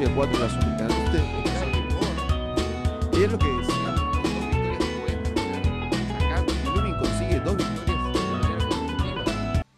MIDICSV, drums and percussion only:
0, 0, Header, 1, 2, 480
1, 0, Start_track
1, 0, Key_signature, 4, "major"
1, 0, Tempo, 279070
1, 101, Time_signature, 4, 2, 24, 8
1, 16548, End_track
2, 0, Start_track
2, 0, Title_t, "Drums"
2, 99, Note_on_c, 9, 36, 93
2, 99, Note_on_c, 9, 51, 72
2, 271, Note_off_c, 9, 36, 0
2, 271, Note_off_c, 9, 51, 0
2, 392, Note_on_c, 9, 51, 68
2, 564, Note_off_c, 9, 51, 0
2, 578, Note_on_c, 9, 38, 121
2, 578, Note_on_c, 9, 51, 94
2, 750, Note_off_c, 9, 38, 0
2, 750, Note_off_c, 9, 51, 0
2, 866, Note_on_c, 9, 51, 58
2, 1038, Note_off_c, 9, 51, 0
2, 1056, Note_on_c, 9, 51, 84
2, 1059, Note_on_c, 9, 36, 119
2, 1228, Note_off_c, 9, 51, 0
2, 1231, Note_off_c, 9, 36, 0
2, 1345, Note_on_c, 9, 51, 65
2, 1517, Note_off_c, 9, 51, 0
2, 1542, Note_on_c, 9, 38, 120
2, 1542, Note_on_c, 9, 51, 77
2, 1714, Note_off_c, 9, 38, 0
2, 1714, Note_off_c, 9, 51, 0
2, 1829, Note_on_c, 9, 36, 88
2, 1830, Note_on_c, 9, 51, 65
2, 2001, Note_off_c, 9, 36, 0
2, 2002, Note_off_c, 9, 51, 0
2, 2022, Note_on_c, 9, 49, 81
2, 2023, Note_on_c, 9, 36, 99
2, 2194, Note_off_c, 9, 49, 0
2, 2195, Note_off_c, 9, 36, 0
2, 2498, Note_on_c, 9, 38, 106
2, 2498, Note_on_c, 9, 42, 62
2, 2670, Note_off_c, 9, 38, 0
2, 2670, Note_off_c, 9, 42, 0
2, 2984, Note_on_c, 9, 36, 100
2, 2984, Note_on_c, 9, 42, 70
2, 3156, Note_off_c, 9, 36, 0
2, 3156, Note_off_c, 9, 42, 0
2, 3269, Note_on_c, 9, 42, 63
2, 3270, Note_on_c, 9, 36, 82
2, 3441, Note_off_c, 9, 42, 0
2, 3442, Note_off_c, 9, 36, 0
2, 3462, Note_on_c, 9, 38, 102
2, 3462, Note_on_c, 9, 42, 71
2, 3634, Note_off_c, 9, 38, 0
2, 3634, Note_off_c, 9, 42, 0
2, 3750, Note_on_c, 9, 42, 64
2, 3922, Note_off_c, 9, 42, 0
2, 3943, Note_on_c, 9, 36, 107
2, 3943, Note_on_c, 9, 42, 56
2, 4115, Note_off_c, 9, 36, 0
2, 4115, Note_off_c, 9, 42, 0
2, 4422, Note_on_c, 9, 38, 113
2, 4422, Note_on_c, 9, 42, 66
2, 4594, Note_off_c, 9, 38, 0
2, 4594, Note_off_c, 9, 42, 0
2, 4895, Note_on_c, 9, 42, 62
2, 4900, Note_on_c, 9, 36, 117
2, 5067, Note_off_c, 9, 42, 0
2, 5072, Note_off_c, 9, 36, 0
2, 5184, Note_on_c, 9, 42, 60
2, 5187, Note_on_c, 9, 36, 85
2, 5356, Note_off_c, 9, 42, 0
2, 5359, Note_off_c, 9, 36, 0
2, 5380, Note_on_c, 9, 38, 107
2, 5380, Note_on_c, 9, 42, 64
2, 5552, Note_off_c, 9, 38, 0
2, 5552, Note_off_c, 9, 42, 0
2, 5669, Note_on_c, 9, 42, 62
2, 5841, Note_off_c, 9, 42, 0
2, 5858, Note_on_c, 9, 42, 59
2, 5861, Note_on_c, 9, 36, 112
2, 6030, Note_off_c, 9, 42, 0
2, 6033, Note_off_c, 9, 36, 0
2, 6338, Note_on_c, 9, 38, 112
2, 6338, Note_on_c, 9, 42, 66
2, 6510, Note_off_c, 9, 38, 0
2, 6510, Note_off_c, 9, 42, 0
2, 6818, Note_on_c, 9, 42, 67
2, 6821, Note_on_c, 9, 36, 105
2, 6990, Note_off_c, 9, 42, 0
2, 6993, Note_off_c, 9, 36, 0
2, 7105, Note_on_c, 9, 42, 66
2, 7108, Note_on_c, 9, 36, 80
2, 7277, Note_off_c, 9, 42, 0
2, 7280, Note_off_c, 9, 36, 0
2, 7298, Note_on_c, 9, 38, 110
2, 7298, Note_on_c, 9, 42, 65
2, 7470, Note_off_c, 9, 38, 0
2, 7470, Note_off_c, 9, 42, 0
2, 7585, Note_on_c, 9, 42, 65
2, 7757, Note_off_c, 9, 42, 0
2, 7781, Note_on_c, 9, 36, 103
2, 7781, Note_on_c, 9, 42, 51
2, 7953, Note_off_c, 9, 36, 0
2, 7953, Note_off_c, 9, 42, 0
2, 8256, Note_on_c, 9, 38, 123
2, 8256, Note_on_c, 9, 42, 71
2, 8428, Note_off_c, 9, 38, 0
2, 8428, Note_off_c, 9, 42, 0
2, 8740, Note_on_c, 9, 42, 63
2, 8742, Note_on_c, 9, 36, 105
2, 8912, Note_off_c, 9, 42, 0
2, 8914, Note_off_c, 9, 36, 0
2, 9027, Note_on_c, 9, 42, 63
2, 9029, Note_on_c, 9, 36, 83
2, 9199, Note_off_c, 9, 42, 0
2, 9201, Note_off_c, 9, 36, 0
2, 9221, Note_on_c, 9, 38, 110
2, 9221, Note_on_c, 9, 42, 58
2, 9393, Note_off_c, 9, 38, 0
2, 9393, Note_off_c, 9, 42, 0
2, 9515, Note_on_c, 9, 42, 65
2, 9687, Note_off_c, 9, 42, 0
2, 9699, Note_on_c, 9, 42, 53
2, 9702, Note_on_c, 9, 36, 107
2, 9871, Note_off_c, 9, 42, 0
2, 9874, Note_off_c, 9, 36, 0
2, 10178, Note_on_c, 9, 38, 123
2, 10178, Note_on_c, 9, 42, 66
2, 10350, Note_off_c, 9, 38, 0
2, 10350, Note_off_c, 9, 42, 0
2, 10657, Note_on_c, 9, 42, 72
2, 10663, Note_on_c, 9, 36, 107
2, 10829, Note_off_c, 9, 42, 0
2, 10835, Note_off_c, 9, 36, 0
2, 10947, Note_on_c, 9, 42, 67
2, 10950, Note_on_c, 9, 36, 83
2, 11119, Note_off_c, 9, 42, 0
2, 11122, Note_off_c, 9, 36, 0
2, 11142, Note_on_c, 9, 38, 116
2, 11142, Note_on_c, 9, 42, 60
2, 11314, Note_off_c, 9, 38, 0
2, 11314, Note_off_c, 9, 42, 0
2, 11436, Note_on_c, 9, 42, 61
2, 11608, Note_off_c, 9, 42, 0
2, 11623, Note_on_c, 9, 42, 55
2, 11625, Note_on_c, 9, 36, 88
2, 11795, Note_off_c, 9, 42, 0
2, 11797, Note_off_c, 9, 36, 0
2, 12105, Note_on_c, 9, 38, 107
2, 12105, Note_on_c, 9, 42, 66
2, 12277, Note_off_c, 9, 38, 0
2, 12277, Note_off_c, 9, 42, 0
2, 12581, Note_on_c, 9, 42, 62
2, 12584, Note_on_c, 9, 36, 115
2, 12753, Note_off_c, 9, 42, 0
2, 12756, Note_off_c, 9, 36, 0
2, 12869, Note_on_c, 9, 42, 64
2, 12871, Note_on_c, 9, 36, 78
2, 13041, Note_off_c, 9, 42, 0
2, 13043, Note_off_c, 9, 36, 0
2, 13058, Note_on_c, 9, 38, 118
2, 13058, Note_on_c, 9, 42, 66
2, 13230, Note_off_c, 9, 38, 0
2, 13230, Note_off_c, 9, 42, 0
2, 13343, Note_on_c, 9, 42, 60
2, 13515, Note_off_c, 9, 42, 0
2, 13537, Note_on_c, 9, 42, 58
2, 13540, Note_on_c, 9, 36, 93
2, 13709, Note_off_c, 9, 42, 0
2, 13712, Note_off_c, 9, 36, 0
2, 14016, Note_on_c, 9, 38, 110
2, 14016, Note_on_c, 9, 42, 63
2, 14188, Note_off_c, 9, 38, 0
2, 14188, Note_off_c, 9, 42, 0
2, 14497, Note_on_c, 9, 42, 65
2, 14499, Note_on_c, 9, 36, 116
2, 14669, Note_off_c, 9, 42, 0
2, 14671, Note_off_c, 9, 36, 0
2, 14786, Note_on_c, 9, 36, 81
2, 14789, Note_on_c, 9, 42, 68
2, 14958, Note_off_c, 9, 36, 0
2, 14961, Note_off_c, 9, 42, 0
2, 14976, Note_on_c, 9, 38, 110
2, 14976, Note_on_c, 9, 42, 66
2, 15148, Note_off_c, 9, 38, 0
2, 15148, Note_off_c, 9, 42, 0
2, 15266, Note_on_c, 9, 42, 74
2, 15438, Note_off_c, 9, 42, 0
2, 15458, Note_on_c, 9, 36, 103
2, 15459, Note_on_c, 9, 42, 53
2, 15630, Note_off_c, 9, 36, 0
2, 15631, Note_off_c, 9, 42, 0
2, 15940, Note_on_c, 9, 38, 110
2, 15940, Note_on_c, 9, 42, 66
2, 16112, Note_off_c, 9, 38, 0
2, 16112, Note_off_c, 9, 42, 0
2, 16415, Note_on_c, 9, 42, 62
2, 16417, Note_on_c, 9, 36, 113
2, 16548, Note_off_c, 9, 36, 0
2, 16548, Note_off_c, 9, 42, 0
2, 16548, End_track
0, 0, End_of_file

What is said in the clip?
y a 4 de la Sudamericana. Entonces te- ¿Cómo se ahí, ¿no? acomodó, no? Y es lo que decíamos, ¿no? Dos victorias te pueden terminar sacando. Y Blooming consigue dos victorias de manera consecutiva.